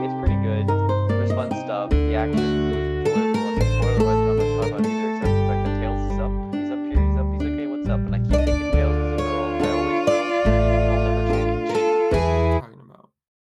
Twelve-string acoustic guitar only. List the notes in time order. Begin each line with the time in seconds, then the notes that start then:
Already playing: G4
2.37 F#4
3.05 A4
3.34 A#4
3.61 C5
3.82 A#4
4.00 A4
4.40 C5
4.62 A#4
4.84 A4
5.25 G4
8.33 D5
8.38 D#5
8.47 D5
9.18 C#5
9.63 C#5
10.07 D5
11.33 G4
11.69 A#4
11.75 A4
12.14 G#4